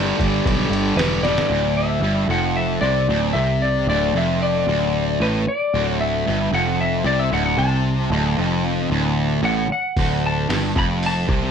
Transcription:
Already playing: picked electric bass G1, distorted electric guitar G2 D3 G3, electric slide guitar D5
0.18 picked electric bass G1, distorted electric guitar G3, kick, crash
0.23 distorted electric guitar D3
0.45 picked electric bass B1, kick, crash
0.69 picked electric bass G1, crash
0.96 picked electric bass E1, distorted electric guitar G2 D3, electric slide guitar B4, snare, crash
1.01 distorted electric guitar G3
1.23 distorted electric guitar D3 G3, electric slide guitar D5, snare
1.38 snare
1.49 picked electric bass D1, distorted electric guitar D2
1.77 electric slide guitar E5
2.00 picked electric bass G1, distorted electric guitar G2
2.28 picked electric bass F1, distorted electric guitar F2, electric slide guitar F#5
2.56 electric slide guitar E5
2.81 picked electric bass C2, distorted electric guitar C3, electric slide guitar D5
3.09 picked electric bass D1, distorted electric guitar D2
3.33 picked electric bass C2, distorted electric guitar C3, electric slide guitar E5
3.62 electric slide guitar D5
3.87 picked electric bass D1, distorted electric guitar D2, electric slide guitar D5
4.13 picked electric bass F1, distorted electric guitar F2
4.17 electric slide guitar E5
4.42 electric slide guitar D5
4.67 picked electric bass D1, distorted electric guitar D2
5.20 picked electric bass A1, distorted electric guitar A2, electric slide guitar B4
5.47 electric slide guitar D5, muted distorted electric guitar stroke, muted picked electric bass stroke
5.74 picked electric bass D1, distorted electric guitar D2
5.88 electric slide guitar C#5
6.01 electric slide guitar E5
6.27 picked electric bass G1, distorted electric guitar G2
6.51 picked electric bass F1, distorted electric guitar F2, electric slide guitar F#5
6.81 electric slide guitar E5
7.04 picked electric bass C2, distorted electric guitar C3, electric slide guitar D5
7.19 electric slide guitar E5
7.32 picked electric bass D1, distorted electric guitar D2, electric slide guitar F#5
7.46 electric slide guitar F#5
7.58 picked electric bass C2, distorted electric guitar C3, electric slide guitar A5
8.10 picked electric bass D1, distorted electric guitar D2
8.38 picked electric bass F1, distorted electric guitar F2
8.89 picked electric bass D1, distorted electric guitar D2
9.42 picked electric bass A1, distorted electric guitar A2, electric slide guitar F#5
9.70 electric slide guitar F#5, muted distorted electric guitar stroke, muted picked electric bass stroke
9.97 picked electric bass D1, distorted electric guitar D2, kick, open hi-hat
10.26 electric slide guitar A5
10.49 picked electric bass G1, distorted electric guitar G2, snare, open hi-hat
10.76 picked electric bass F1, distorted electric guitar F2, electric slide guitar B5, kick
11.03 electric slide guitar A5, open hi-hat
11.28 picked electric bass C2, distorted electric guitar C3, kick
11.42 snare

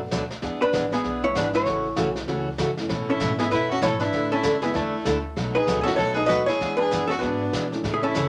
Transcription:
Already playing: upright bass F#2, upright piano F#3 A3 B3 D4 F#4
0.11 upright bass D2, steel-string acoustic guitar B2 F#3 A3 D4 F#4, snare, hi-hat pedal
0.30 snare
0.42 upright bass E2, steel-string acoustic guitar E3 B3 D4 G#4, brush sweep, snare
0.61 hollow-body jazz guitar D4 B4, muted upright bass stroke
0.73 upright bass A1, steel-string acoustic guitar E3 B3 D4 G#4, snare, hi-hat pedal
0.92 hollow-body jazz guitar B3 G#4, snare
1.04 upright bass B1, steel-string acoustic guitar E3 B3 D4 G#4, brush sweep, snare
1.23 upright piano E3 G#3 B3 D4 E4, hollow-body jazz guitar E4 C#5
1.35 upright bass G#1, steel-string acoustic guitar E3 B3 D4 G#4, hollow-body jazz guitar D4 B4, snare, hi-hat pedal
1.53 hollow-body jazz guitar E4 C#5, snare
1.65 upright bass A1, steel-string acoustic guitar C#3 E3 A3 C#4 F#4, brush sweep, snare
1.96 upright bass B1, steel-string acoustic guitar C#3 E3 A3 C#4 F#4, upright piano E3 F#3 A3 C#4 E4, snare, hi-hat pedal
2.16 snare
2.24 steel-string acoustic guitar C#3 E3 A3 C#4, upright piano E3 F#3, hollow-body jazz guitar B4, brush sweep, snare
2.28 upright bass C#2, upright piano A3 C#4 E4, steel-string acoustic guitar F#4
2.58 upright bass F#2, steel-string acoustic guitar C#3 E3 A3 C#4 F#4, snare, hi-hat pedal
2.77 upright piano E3 A3 B3 C#4 E4, snare
2.89 upright bass A2, steel-string acoustic guitar B2 E3 A3 C#4 A4, brush sweep, snare
3.09 hollow-body jazz guitar C#4 A4, fiddle E4
3.20 upright bass G#2, steel-string acoustic guitar B2 E3 A3 C#4 A4, snare, hi-hat pedal
3.38 upright piano E3 A3 B3 C#4 E4, hollow-body jazz guitar B3 G#4, fiddle E4, snare
3.51 upright bass F#2, steel-string acoustic guitar B2 E3 A3 C#4 A4, fiddle E4, hollow-body jazz guitar E4 B4, brush sweep, snare
3.71 hollow-body jazz guitar C#4 A4, fiddle F#4
3.81 upright bass G#2, steel-string acoustic guitar B2 E3 A3 C#4 A4, hollow-body jazz guitar E4 C#5, fiddle A4, snare, hi-hat pedal
4.00 hollow-body jazz guitar D4 B4, fiddle E4, snare
4.12 upright bass A2, steel-string acoustic guitar D3 A3 D4 E4 A4, brush sweep, snare
4.32 hollow-body jazz guitar C#4 A4, fiddle E4
4.43 upright bass F#2, steel-string acoustic guitar D3 A3 D4 E4 A4, snare, hi-hat pedal
4.62 upright piano D3 E3 A3 D4 E4, hollow-body jazz guitar B3 G#4, fiddle E4, snare
4.74 upright bass E2, steel-string acoustic guitar D3 A3 D4 E4 A4, hollow-body jazz guitar A3 E4, fiddle A3, brush sweep, snare
5.05 upright bass D2, steel-string acoustic guitar D3 A3 D4 E4 A4, snare, hi-hat pedal
5.36 upright bass B1, steel-string acoustic guitar B2 F#3 A3 D#4 F#4, brush sweep, snare
5.55 hollow-body jazz guitar D#4 B4, fiddle G#4
5.67 upright bass C#2, steel-string acoustic guitar B2 F#3 A3 D#4 F#4, snare, hi-hat pedal
5.81 hollow-body jazz guitar C#4 G#4 A4, fiddle E4 F#4
5.86 upright piano D#3 F#3 A3 B3 D#4, muted upright bass stroke, snare
5.96 upright bass B1, steel-string acoustic guitar B2 F#3 A3 D#4 F#4, hollow-body jazz guitar F#4 C#5, fiddle A4, brush sweep, snare
6.14 hollow-body jazz guitar D#4 B4, fiddle G#4
6.26 upright bass D#2, steel-string acoustic guitar B2 F#3 A3 D#4 F#4, hollow-body jazz guitar F#4 D#5, fiddle B4, snare, hi-hat pedal
6.46 hollow-body jazz guitar E4 C#5, fiddle G#4, snare
6.59 upright bass E2, upright piano E3 G#3 B3 D4 E4, steel-string acoustic guitar E3 B3 D4 G#4, brush sweep, snare
6.77 hollow-body jazz guitar D4 B4, fiddle G#4
6.91 upright bass F#2, steel-string acoustic guitar E3 B3 D4 G#4, snare, hi-hat pedal
7.07 hollow-body jazz guitar C#4 A4, fiddle F#4, snare
7.19 upright bass G#2, steel-string acoustic guitar E3 B3, hollow-body jazz guitar B3 F#4, brush sweep, snare
7.23 steel-string acoustic guitar D4 G#4, fiddle D4
7.53 upright bass B2, steel-string acoustic guitar E3 B3 D4 G#4, snare, hi-hat pedal
7.71 upright piano E3 G#3 A3 C#4 E4, snare
7.84 upright bass A2, steel-string acoustic guitar C#3 E3 A3 C#4 G#4, brush sweep, snare
7.94 fiddle E4, hollow-body jazz guitar G#4
8.03 hollow-body jazz guitar C#4 A4, fiddle E4
8.15 upright bass F#2, steel-string acoustic guitar C#3 E3 A3 C#4 G#4, snare, hi-hat pedal

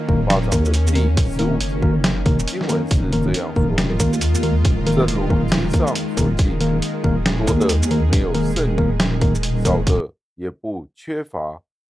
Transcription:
Already playing: synth drone D#3 A#3 C#4
0.09 wobble bass D#1, tine electric piano D#3 A#3 A#4, kick
0.30 snare, closed hi-hat
0.52 wobble bass D#2, tine electric piano D#3 A#3 A#4, kick, closed hi-hat, shaker
0.65 shaker
0.74 closed hi-hat, shaker
0.87 shaker
0.95 tine electric piano D#3 A#3 A#4, closed hi-hat
1.17 wobble bass D#1, kick, closed hi-hat
1.39 tine electric piano D#3 A#3 A#4, closed hi-hat
1.61 wobble bass F#1, closed hi-hat
1.82 tine electric piano D#3 A#3 A#4, kick
2.04 snare, closed hi-hat
2.21 wobble bass F1
2.26 tine electric piano D#3 A#3 A#4, kick, closed hi-hat
2.39 shaker
2.48 closed hi-hat
2.61 snare
2.69 tine electric piano D#3 A#3 A#4, closed hi-hat, shaker
2.91 wobble bass D#1, synth drone G#3 F4, kick, closed hi-hat
3.13 tine electric piano D#3 A#3 A#4, closed hi-hat
3.34 closed hi-hat
3.56 wobble bass D#1, tine electric piano D#3 A#3 A#4, kick
3.78 snare, closed hi-hat
4.00 wobble bass D#2, tine electric piano D#3 A#3 A#4, kick, closed hi-hat, shaker
4.13 shaker
4.21 closed hi-hat, shaker
4.35 shaker
4.43 tine electric piano D#3 A#3 A#4, closed hi-hat
4.65 wobble bass D#1, kick, closed hi-hat
4.87 tine electric piano D#3 A#3 A#4, closed hi-hat
5.08 wobble bass D#1, closed hi-hat
5.30 tine electric piano D#3 A#3 A#4, kick
5.52 snare, closed hi-hat
5.74 tine electric piano D#3 A#3 A#4, kick, closed hi-hat
5.87 shaker
5.95 closed hi-hat
6.17 wobble bass D#1, tine electric piano D#3 A#3 A#4, kick, closed hi-hat, shaker
6.39 wobble bass D#1, synth drone G#4, kick, closed hi-hat
6.61 tine electric piano D#3 A#3 A#4, closed hi-hat
6.82 closed hi-hat
7.04 wobble bass D#1, tine electric piano D#3 A#3 A#4, kick
7.26 snare, closed hi-hat
7.47 wobble bass D#2, tine electric piano D#3 A#3 A#4, kick, closed hi-hat, shaker
7.61 shaker
7.69 closed hi-hat, shaker
7.83 shaker
7.91 tine electric piano D#3 A#3 A#4, closed hi-hat
8.13 wobble bass D#1, kick, closed hi-hat
8.34 tine electric piano D#3 A#3 A#4, closed hi-hat
8.56 wobble bass D#1, closed hi-hat
8.78 tine electric piano D#3 A#3 A#4, kick
9.00 snare, closed hi-hat
9.21 tine electric piano D#3 A#3 A#4, kick, closed hi-hat
9.35 shaker
9.43 closed hi-hat
9.65 tine electric piano D#3 A#3 A#4, kick, closed hi-hat, shaker
9.87 wobble bass D#1, synth drone F4, kick, closed hi-hat

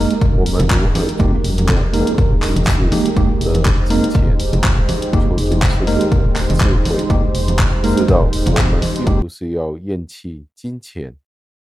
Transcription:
Already playing: tine electric piano G#3 A#3 D#4 A#4, analog synth pad G#3 D#4 G4 A#4
0.11 closed hi-hat
0.21 kick, closed hi-hat
0.35 fm bass D#1
0.46 open hi-hat
0.59 fm bass F1, closed hi-hat, high conga, low conga
0.70 kick, clap, closed hi-hat
0.84 fm bass D#1
0.95 open hi-hat, high conga
1.09 closed hi-hat
1.19 fm bass F1, tine electric piano G#3 A#3 D#4 G4, kick, closed hi-hat
1.44 fm bass F1, open hi-hat
1.58 closed hi-hat, high conga
1.69 kick, clap, closed hi-hat, low conga
1.93 tine electric piano G#3 A#3 D#4 A#4, open hi-hat
2.07 closed hi-hat
2.18 kick, closed hi-hat
2.32 fm bass D#1
2.42 clap, open hi-hat
2.56 fm bass F1, closed hi-hat, high conga
2.67 kick, clap, closed hi-hat
2.81 fm bass D#1
2.92 tine electric piano G#3 A#3 D#4 G4, open hi-hat, high conga
3.06 closed hi-hat
3.16 fm bass F1, tine electric piano G#3 A#3 D#4 G4, analog synth pad C5, kick, closed hi-hat
3.41 fm bass F1, open hi-hat
3.55 closed hi-hat, high conga
3.65 kick, clap, closed hi-hat
3.90 tine electric piano G#3 A#3 D#4 A#4, open hi-hat
4.04 closed hi-hat
4.15 kick, closed hi-hat
4.28 fm bass D#1
4.40 open hi-hat
4.53 fm bass F1, closed hi-hat, high conga, low conga
4.64 kick, clap, closed hi-hat
4.78 fm bass D#1
4.89 open hi-hat, high conga
5.02 closed hi-hat
5.13 fm bass F1, tine electric piano G#3 A#3 D#4 G4, kick, closed hi-hat
5.38 fm bass F1, open hi-hat
5.52 closed hi-hat, high conga
5.62 kick, clap, closed hi-hat, low conga
5.87 tine electric piano G#3 A#3 D#4 A#4, open hi-hat
6.01 closed hi-hat
6.12 kick, closed hi-hat
6.25 fm bass D#1
6.36 clap, open hi-hat
6.50 fm bass F1, closed hi-hat, high conga
6.60 kick, clap, closed hi-hat
6.74 fm bass D#1
6.85 open hi-hat, high conga
6.99 closed hi-hat
7.10 fm bass F1, tine electric piano G#3 A#3 D#4 G4, kick, closed hi-hat
7.35 fm bass F1, open hi-hat
7.48 closed hi-hat, high conga
7.59 kick, clap, closed hi-hat
7.83 tine electric piano G#3 A#3 D#4 A#4, open hi-hat
7.97 closed hi-hat
8.08 kick, closed hi-hat
8.22 fm bass D#1
8.33 open hi-hat
8.46 fm bass F1, closed hi-hat, high conga, low conga
8.57 kick, clap, closed hi-hat
8.71 fm bass D#1
8.82 open hi-hat, high conga
8.96 closed hi-hat
9.06 fm bass F1, tine electric piano G#3 A#3 D#4 G4, kick, closed hi-hat

